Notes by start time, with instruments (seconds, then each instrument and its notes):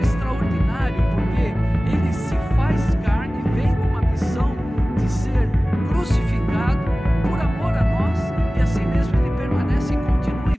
Already playing: clean electric guitar E3
0.02 picked electric bass A1, clean electric guitar A2, steel-string acoustic guitar E3 A3 C#4 F#4, trumpet C#5, kick, crash
0.23 clean electric guitar F#3, ride
0.31 steel-string acoustic guitar A2 E3 A3 C#4 F#4
0.41 picked electric bass E2, clean electric guitar E4, trumpet C#5, snare, ride
0.51 steel-string acoustic guitar A3 C#4 F#4
0.60 picked electric bass C#2, clean electric guitar C#4, kick, ride
0.79 steel-string acoustic guitar E3 A3 C#4 F#4, clean electric guitar E4, trumpet B4, kick, ride
0.98 picked electric bass A1, steel-string acoustic guitar A2 E3 A3 C#4 F#4, clean electric guitar C#4, kick, ride
1.18 clean electric guitar F#3, trumpet A4, snare, ride
1.27 steel-string acoustic guitar A2 E3 A3 C#4 F#4
1.37 clean electric guitar D4, kick, ride
1.46 clean electric guitar E4
1.55 picked electric bass A1, clean electric guitar A2, steel-string acoustic guitar E3 A3 C#4 F#4, trumpet A4, ride
1.75 clean electric guitar F#3, kick, ride
1.84 steel-string acoustic guitar A2 E3 A3 C#4 F#4
1.93 picked electric bass E2, clean electric guitar E4, snare, ride
2.02 steel-string acoustic guitar A3 C#4 F#4
2.13 picked electric bass C#2, clean electric guitar C#4, ride
2.31 steel-string acoustic guitar E3 A3 C#4 F#4, clean electric guitar E4, trumpet F#4, kick, ride
2.50 picked electric bass A1, steel-string acoustic guitar A2 E3 A3 C#4 F#4, clean electric guitar C#4, kick, ride
2.69 clean electric guitar F#3, trumpet A4, snare, ride
2.78 steel-string acoustic guitar A2 E3 A3 C#4 F#4
2.88 clean electric guitar E4, kick, ride
3.06 picked electric bass D2, steel-string acoustic guitar D3 A3 B3 F#4, clean electric guitar D3, violin section A4, kick, ride
3.26 clean electric guitar B3, snare, ride
3.35 steel-string acoustic guitar D3 A3 B3 F#4
3.45 picked electric bass A1, violin section A4, clean electric guitar A4, snare, ride
3.53 steel-string acoustic guitar A3 B3 F#4
3.64 picked electric bass F#1, clean electric guitar F#4, kick, ride
3.82 steel-string acoustic guitar D3 A3 B3 F#4, clean electric guitar A4, kick, ride
4.02 picked electric bass E1, steel-string acoustic guitar D3 A3 B3 F#4, clean electric guitar E4, kick, ride
4.12 clean electric guitar F#4
4.20 clean electric guitar B3, violin section F#4, snare, ride
4.30 steel-string acoustic guitar D3 A3 B3 F#4
4.40 clean electric guitar A4, kick, ride
4.58 picked electric bass D2, steel-string acoustic guitar D3 A3 B3 F#4, clean electric guitar D3, violin section A4, ride
4.78 clean electric guitar B3, kick, snare, ride
4.88 steel-string acoustic guitar D3 A3 B3 F#4
4.96 picked electric bass A1, clean electric guitar A4, snare, ride
5.06 steel-string acoustic guitar A3 B3 F#4
5.16 picked electric bass G#1, clean electric guitar F#4, ride
5.35 steel-string acoustic guitar D3 A3 B3 F#4, clean electric guitar A4, kick, ride
5.53 picked electric bass F#1, steel-string acoustic guitar D3 A3 B3 F#4, clean electric guitar F#4, kick, ride
5.66 trumpet C#5
5.73 clean electric guitar B3, trumpet B4, snare, ride
5.81 steel-string acoustic guitar D3 A3 B3 F#4
5.91 clean electric guitar A4, kick, open hi-hat, ride
6.09 picked electric bass A1, clean electric guitar A2, steel-string acoustic guitar E3 A3 C#4 F#4, transistor combo organ E4 F#4 A4 C#5, trumpet C#5, kick, hi-hat pedal, ride
6.30 clean electric guitar F#3, ride
6.38 steel-string acoustic guitar A2 E3 A3 C#4 F#4
6.48 picked electric bass E2, clean electric guitar D4, trumpet C#5, snare, ride
6.57 steel-string acoustic guitar A3 C#4 F#4, clean electric guitar E4
6.67 picked electric bass C#2, clean electric guitar C#4, trumpet C#5, kick, ride
6.85 steel-string acoustic guitar E3 A3 C#4 F#4, clean electric guitar E4, trumpet B4, kick, ride
7.04 picked electric bass A1, steel-string acoustic guitar A2 E3 A3 C#4 F#4, clean electric guitar C#4, kick, ride
7.24 clean electric guitar F#3, trumpet A4, snare, ride
7.32 steel-string acoustic guitar A2 E3 A3 C#4 F#4
7.43 clean electric guitar E4, kick, ride
7.61 picked electric bass A1, clean electric guitar A2, steel-string acoustic guitar E3 A3 C#4 F#4, trumpet E5, ride
7.81 clean electric guitar F#3, kick, snare, ride
7.89 steel-string acoustic guitar A2 E3 A3 C#4 F#4
8.00 picked electric bass E2, clean electric guitar E4, snare, ride
8.08 steel-string acoustic guitar A3 C#4 F#4
8.19 picked electric bass C#2, clean electric guitar C#4, ride
8.36 steel-string acoustic guitar E3 A3 C#4 F#4, clean electric guitar E4, trumpet E5, kick, ride
8.56 picked electric bass A1, steel-string acoustic guitar A2 E3 A3 C#4 F#4, clean electric guitar B3, kick, ride
8.66 clean electric guitar C#4
8.75 clean electric guitar F#3, trumpet E5, snare, ride
8.84 steel-string acoustic guitar A2 E3 A3 C#4 F#4
8.95 clean electric guitar E4, kick, ride
9.12 picked electric bass B1, clean electric guitar B2, steel-string acoustic guitar F#3 B3 D4 F#4, transistor combo organ D4 F#4 B4 D5, violin section B4, kick, ride
9.32 clean electric guitar F#3, snare, ride
9.42 steel-string acoustic guitar B2 F#3 B3 D4 F#4
9.51 picked electric bass F#1, clean electric guitar D4, violin section G#4, snare, ride
9.60 steel-string acoustic guitar B3 D4 F#4
9.70 picked electric bass D2, clean electric guitar A3, kick, ride
9.80 clean electric guitar B3
9.88 steel-string acoustic guitar F#3 B3 D4 F#4, clean electric guitar D4, violin section F#4, kick, ride
10.08 picked electric bass B1, steel-string acoustic guitar B2 F#3 B3 D4 F#4, clean electric guitar B3, kick, ride
10.28 clean electric guitar F#3, snare, ride
10.36 steel-string acoustic guitar B2 F#3 B3 D4 F#4
10.46 clean electric guitar D4, kick, ride